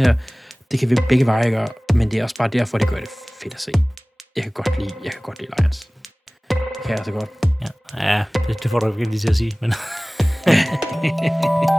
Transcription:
0.05 kick, closed hi-hat
0.28 closed hi-hat
0.51 closed hi-hat
0.74 closed hi-hat
0.96 kick, cross-stick, closed hi-hat
1.20 closed hi-hat
1.43 closed hi-hat
1.67 closed hi-hat
1.89 kick, closed hi-hat
2.13 closed hi-hat
2.36 closed hi-hat
2.59 closed hi-hat
2.81 kick, cross-stick, closed hi-hat
3.06 closed hi-hat
3.28 closed hi-hat
3.51 closed hi-hat
3.74 kick, closed hi-hat
3.98 closed hi-hat
4.20 closed hi-hat
4.43 closed hi-hat
4.66 kick, cross-stick, closed hi-hat
4.89 closed hi-hat
5.12 closed hi-hat
5.36 closed hi-hat
5.58 kick, closed hi-hat
5.82 closed hi-hat
6.05 closed hi-hat
6.28 closed hi-hat
6.50 kick, cross-stick, closed hi-hat
6.75 closed hi-hat
6.97 closed hi-hat
7.21 closed hi-hat
7.43 kick, closed hi-hat
7.66 closed hi-hat
7.89 closed hi-hat
8.34 kick, cross-stick, closed hi-hat
8.59 closed hi-hat
8.81 closed hi-hat
9.05 closed hi-hat
9.27 kick, closed hi-hat
9.51 closed hi-hat
9.74 closed hi-hat
9.97 closed hi-hat
10.20 kick, snare, closed hi-hat
10.44 closed hi-hat
10.52 snare
10.66 closed hi-hat
10.82 snare
10.89 closed hi-hat

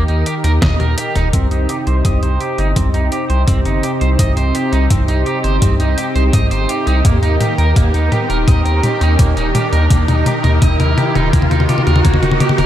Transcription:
Already playing: D#3 D#4 G4 A#4
0.08 D#2 D#4, closed hi-hat
0.26 G4, closed hi-hat
0.44 D#2 A#4, snare, closed hi-hat
0.62 D#2 D#5, kick, snare, closed hi-hat, high tom
0.80 D#2 A#4, closed hi-hat, high tom
0.98 G4, closed hi-hat
1.15 D#1 D#4, closed hi-hat, mid tom
1.33 C2 C3 C4 D#4 G4, kick, closed hi-hat, mid tom, riser
1.51 C2 D#4, closed hi-hat
1.69 G4, closed hi-hat
1.87 C2 C5, closed hi-hat
2.05 C2 D#5, kick, closed hi-hat, mid tom
2.23 C2 C5, closed hi-hat
2.40 G4, closed hi-hat
2.58 G1 D#4, closed hi-hat
2.76 C2 C4, kick, closed hi-hat, mid tom
2.94 C2 D#4, closed hi-hat
3.12 G4, closed hi-hat
3.30 C2 C5, closed hi-hat
3.48 C2 C4, kick, closed hi-hat, mid tom
3.65 G1 D#4, closed hi-hat
3.83 G4, closed hi-hat
4.01 C2 C5, closed hi-hat
4.19 C2 D#5, kick, closed hi-hat, mid tom
4.37 C2 C5, closed hi-hat
4.55 G4, closed hi-hat
4.73 C2 D#4, closed hi-hat
4.90 C2 C4, kick, closed hi-hat, mid tom
5.08 C2 D#4, closed hi-hat
5.26 G4, closed hi-hat
5.44 G1 C5, closed hi-hat
5.62 C2 C4, kick, closed hi-hat, mid tom
5.80 C2 D#4, closed hi-hat
5.98 G4, closed hi-hat
6.15 C2 C5, closed hi-hat
6.33 C2 D#5, kick, closed hi-hat, mid tom
6.51 G1 C5, closed hi-hat
6.69 G4, closed hi-hat
6.87 C2 D#4, closed hi-hat
7.05 D#2 D#3 A#3 A#4, kick, closed hi-hat, mid tom
7.23 D#2 D#4, closed hi-hat
7.41 G4, closed hi-hat, mid tom
7.58 D#2 A#4, closed hi-hat
7.76 D#2 A#3, kick, closed hi-hat, mid tom
7.94 D#2 D#4, closed hi-hat
8.12 G4, closed hi-hat, mid tom
8.30 D#1 A#4, closed hi-hat
8.48 D#2 D#5, kick, closed hi-hat, mid tom
8.65 D#2 A#4, closed hi-hat
8.83 G4, closed hi-hat, mid tom
9.01 D#2 D#4, closed hi-hat
9.19 D#2 A#3, kick, closed hi-hat, mid tom
9.37 D#1 D#4, closed hi-hat
9.55 G4, closed hi-hat, mid tom
9.73 D#2 A#4, closed hi-hat
9.90 D#2 A#3, kick, closed hi-hat, mid tom
10.08 D#2 D#4, closed hi-hat, mid tom
10.26 G4, closed hi-hat, mid tom
10.44 D#2 A#4, closed hi-hat, mid tom
10.62 D#2 D#5, kick, closed hi-hat, mid tom
10.80 D#2 A#4, closed hi-hat, mid tom
10.98 G4, closed hi-hat, mid tom
11.15 D#1 D#4, closed hi-hat, mid tom
11.33 D#2 A#3, kick, closed hi-hat, mid tom
11.42 mid tom
11.51 D#2 D#4, closed hi-hat, mid tom
11.60 mid tom
11.69 G4, closed hi-hat, mid tom
11.78 mid tom
11.87 D#2 A#4, closed hi-hat, mid tom
11.96 mid tom
12.05 D#2 A#3, kick, closed hi-hat, mid tom
12.14 mid tom
12.23 D#1 D#4, closed hi-hat, mid tom
12.32 mid tom
12.40 G4, closed hi-hat, mid tom
12.49 mid tom
12.58 D#1 A#4, closed hi-hat, mid tom

